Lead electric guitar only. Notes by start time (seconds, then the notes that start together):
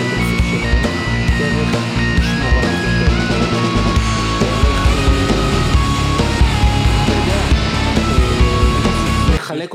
Already playing: B5
0.19 C#6
0.64 A#5
0.86 B5
1.31 A#5
1.99 A#5
2.21 G#5
2.43 A#5
2.67 G#5
3.10 F#5
3.33 E5
3.54 C#5
3.98 C#5
4.85 D#5
5.74 C#5
6.19 A#4
6.41 G#4
7.51 A4
7.96 E5
8.18 D#5
8.40 C#5
8.85 C#5
9.06 C#5
9.31 D#5